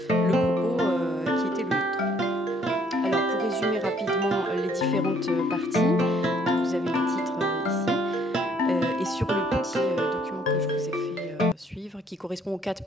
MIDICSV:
0, 0, Header, 1, 3, 480
1, 0, Start_track
1, 0, Key_signature, -1, "major"
1, 0, Tempo, 470958
1, 93, Time_signature, 12, 3, 24, 8
1, 11739, End_track
2, 0, Start_track
2, 0, Title_t, "Balafon"
2, 0, Program_c, 0, 12
2, 0, Note_on_c, 0, 70, 71
2, 99, Note_on_c, 0, 53, 80
2, 100, Note_on_c, 0, 72, 71
2, 338, Note_off_c, 0, 70, 0
2, 578, Note_on_c, 0, 65, 62
2, 579, Note_off_c, 0, 53, 0
2, 818, Note_on_c, 0, 60, 77
2, 821, Note_off_c, 0, 72, 0
2, 1291, Note_off_c, 0, 60, 0
2, 1301, Note_off_c, 0, 65, 0
2, 1304, Note_on_c, 0, 60, 76
2, 1306, Note_on_c, 0, 69, 58
2, 1543, Note_off_c, 0, 60, 0
2, 1550, Note_on_c, 0, 67, 61
2, 1785, Note_off_c, 0, 69, 0
2, 2029, Note_on_c, 0, 55, 74
2, 2029, Note_on_c, 0, 76, 63
2, 2265, Note_on_c, 0, 74, 73
2, 2268, Note_off_c, 0, 67, 0
2, 2507, Note_off_c, 0, 55, 0
2, 2516, Note_on_c, 0, 70, 68
2, 2737, Note_off_c, 0, 76, 0
2, 2750, Note_on_c, 0, 76, 69
2, 2981, Note_on_c, 0, 77, 68
2, 2983, Note_on_c, 0, 60, 81
2, 2987, Note_off_c, 0, 74, 0
2, 2992, Note_off_c, 0, 70, 0
2, 3101, Note_off_c, 0, 76, 0
2, 3113, Note_on_c, 0, 76, 62
2, 3207, Note_off_c, 0, 77, 0
2, 3236, Note_on_c, 0, 74, 67
2, 3334, Note_off_c, 0, 76, 0
2, 3352, Note_on_c, 0, 72, 66
2, 3456, Note_off_c, 0, 74, 0
2, 3465, Note_on_c, 0, 77, 67
2, 3466, Note_off_c, 0, 60, 0
2, 3573, Note_off_c, 0, 72, 0
2, 3587, Note_on_c, 0, 76, 73
2, 3690, Note_off_c, 0, 77, 0
2, 3697, Note_on_c, 0, 74, 63
2, 3699, Note_on_c, 0, 67, 78
2, 3811, Note_off_c, 0, 76, 0
2, 3822, Note_on_c, 0, 72, 59
2, 3921, Note_off_c, 0, 74, 0
2, 3933, Note_on_c, 0, 74, 71
2, 4049, Note_off_c, 0, 72, 0
2, 4052, Note_on_c, 0, 76, 66
2, 4161, Note_off_c, 0, 67, 0
2, 4164, Note_off_c, 0, 74, 0
2, 4173, Note_on_c, 0, 67, 74
2, 4173, Note_on_c, 0, 77, 60
2, 4283, Note_off_c, 0, 76, 0
2, 4300, Note_on_c, 0, 79, 68
2, 4404, Note_off_c, 0, 77, 0
2, 4414, Note_off_c, 0, 67, 0
2, 4426, Note_on_c, 0, 67, 65
2, 4527, Note_off_c, 0, 79, 0
2, 4544, Note_on_c, 0, 69, 62
2, 4651, Note_off_c, 0, 67, 0
2, 4664, Note_on_c, 0, 70, 59
2, 4770, Note_off_c, 0, 69, 0
2, 4779, Note_on_c, 0, 72, 67
2, 4890, Note_off_c, 0, 70, 0
2, 4901, Note_on_c, 0, 50, 75
2, 4903, Note_on_c, 0, 60, 68
2, 5007, Note_off_c, 0, 72, 0
2, 5024, Note_on_c, 0, 62, 59
2, 5129, Note_off_c, 0, 60, 0
2, 5143, Note_on_c, 0, 64, 67
2, 5250, Note_off_c, 0, 62, 0
2, 5260, Note_on_c, 0, 65, 58
2, 5369, Note_off_c, 0, 64, 0
2, 5369, Note_off_c, 0, 65, 0
2, 5380, Note_on_c, 0, 60, 63
2, 5381, Note_on_c, 0, 65, 67
2, 5386, Note_off_c, 0, 50, 0
2, 5494, Note_on_c, 0, 62, 58
2, 5608, Note_off_c, 0, 60, 0
2, 5612, Note_on_c, 0, 64, 71
2, 5725, Note_off_c, 0, 62, 0
2, 5728, Note_off_c, 0, 65, 0
2, 5740, Note_on_c, 0, 65, 54
2, 5843, Note_off_c, 0, 64, 0
2, 5855, Note_on_c, 0, 53, 88
2, 5855, Note_on_c, 0, 77, 74
2, 5968, Note_off_c, 0, 65, 0
2, 6107, Note_on_c, 0, 65, 63
2, 6342, Note_off_c, 0, 53, 0
2, 6352, Note_on_c, 0, 72, 64
2, 6582, Note_off_c, 0, 77, 0
2, 6597, Note_on_c, 0, 60, 82
2, 6827, Note_off_c, 0, 65, 0
2, 7060, Note_off_c, 0, 60, 0
2, 7070, Note_off_c, 0, 72, 0
2, 7073, Note_on_c, 0, 60, 78
2, 7073, Note_on_c, 0, 65, 65
2, 7310, Note_off_c, 0, 60, 0
2, 7320, Note_on_c, 0, 74, 70
2, 7550, Note_off_c, 0, 65, 0
2, 7788, Note_off_c, 0, 74, 0
2, 7801, Note_on_c, 0, 74, 68
2, 7803, Note_on_c, 0, 55, 76
2, 8034, Note_off_c, 0, 74, 0
2, 8046, Note_on_c, 0, 74, 65
2, 8274, Note_off_c, 0, 55, 0
2, 8291, Note_on_c, 0, 70, 71
2, 8524, Note_on_c, 0, 79, 69
2, 8755, Note_off_c, 0, 74, 0
2, 8757, Note_off_c, 0, 70, 0
2, 8760, Note_on_c, 0, 60, 91
2, 8994, Note_off_c, 0, 79, 0
2, 8994, Note_on_c, 0, 72, 62
2, 9229, Note_on_c, 0, 79, 59
2, 9231, Note_off_c, 0, 60, 0
2, 9473, Note_on_c, 0, 67, 83
2, 9707, Note_off_c, 0, 72, 0
2, 9934, Note_off_c, 0, 67, 0
2, 9945, Note_off_c, 0, 79, 0
2, 9946, Note_on_c, 0, 67, 80
2, 9947, Note_on_c, 0, 72, 66
2, 10178, Note_on_c, 0, 69, 70
2, 10183, Note_off_c, 0, 67, 0
2, 10423, Note_off_c, 0, 72, 0
2, 10651, Note_off_c, 0, 69, 0
2, 10662, Note_on_c, 0, 50, 77
2, 10663, Note_on_c, 0, 69, 69
2, 10887, Note_off_c, 0, 69, 0
2, 10900, Note_on_c, 0, 69, 72
2, 11140, Note_off_c, 0, 50, 0
2, 11140, Note_on_c, 0, 65, 81
2, 11387, Note_on_c, 0, 74, 69
2, 11615, Note_on_c, 0, 53, 93
2, 11617, Note_off_c, 0, 69, 0
2, 11618, Note_off_c, 0, 65, 0
2, 11618, Note_on_c, 0, 77, 75
2, 11739, Note_off_c, 0, 53, 0
2, 11739, Note_off_c, 0, 74, 0
2, 11739, Note_off_c, 0, 77, 0
2, 11739, End_track
3, 0, Start_track
3, 0, Title_t, "Kora"
3, 0, Program_c, 1, 46
3, 0, Note_on_c, 1, 62, 75
3, 96, Note_on_c, 1, 57, 79
3, 336, Note_on_c, 1, 60, 86
3, 361, Note_off_c, 1, 62, 0
3, 801, Note_on_c, 1, 65, 81
3, 1286, Note_on_c, 1, 62, 77
3, 1744, Note_on_c, 1, 67, 90
3, 2132, Note_off_c, 1, 57, 0
3, 2171, Note_off_c, 1, 60, 0
3, 2228, Note_off_c, 1, 65, 0
3, 2232, Note_on_c, 1, 65, 86
3, 2674, Note_off_c, 1, 65, 0
3, 2678, Note_on_c, 1, 65, 66
3, 2716, Note_on_c, 1, 64, 88
3, 2777, Note_off_c, 1, 65, 0
3, 2997, Note_off_c, 1, 62, 0
3, 3180, Note_off_c, 1, 67, 0
3, 3184, Note_on_c, 1, 67, 91
3, 3686, Note_off_c, 1, 67, 0
3, 3690, Note_on_c, 1, 67, 78
3, 3757, Note_off_c, 1, 67, 0
3, 3913, Note_on_c, 1, 69, 74
3, 3983, Note_off_c, 1, 69, 0
3, 4151, Note_on_c, 1, 67, 81
3, 4313, Note_off_c, 1, 64, 0
3, 4393, Note_on_c, 1, 65, 74
3, 5590, Note_off_c, 1, 67, 0
3, 5865, Note_on_c, 1, 57, 89
3, 5935, Note_off_c, 1, 65, 0
3, 6110, Note_on_c, 1, 60, 89
3, 6360, Note_on_c, 1, 64, 92
3, 6586, Note_on_c, 1, 65, 89
3, 6647, Note_off_c, 1, 64, 0
3, 6996, Note_on_c, 1, 64, 70
3, 7057, Note_off_c, 1, 65, 0
3, 7085, Note_on_c, 1, 62, 84
3, 7549, Note_on_c, 1, 67, 95
3, 7900, Note_off_c, 1, 57, 0
3, 7944, Note_off_c, 1, 60, 0
3, 8026, Note_on_c, 1, 65, 106
3, 8088, Note_off_c, 1, 64, 0
3, 8505, Note_on_c, 1, 64, 99
3, 8566, Note_off_c, 1, 65, 0
3, 8797, Note_off_c, 1, 62, 0
3, 8986, Note_off_c, 1, 64, 0
3, 8988, Note_off_c, 1, 67, 0
3, 8990, Note_on_c, 1, 64, 87
3, 9468, Note_on_c, 1, 62, 87
3, 9698, Note_on_c, 1, 60, 78
3, 9763, Note_off_c, 1, 60, 0
3, 9936, Note_on_c, 1, 60, 80
3, 10163, Note_off_c, 1, 62, 0
3, 10167, Note_on_c, 1, 62, 82
3, 10587, Note_off_c, 1, 64, 0
3, 11621, Note_on_c, 1, 57, 84
3, 11685, Note_off_c, 1, 57, 0
3, 11739, Note_off_c, 1, 60, 0
3, 11739, Note_off_c, 1, 62, 0
3, 11739, End_track
0, 0, End_of_file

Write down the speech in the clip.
le propos euh, qui était le nôtre. Alors, pour résumer rapidement les différentes parties, dont vous avez les titres ici, et sur le petit document que je vous ai fait suivre, qui correspond aux quatre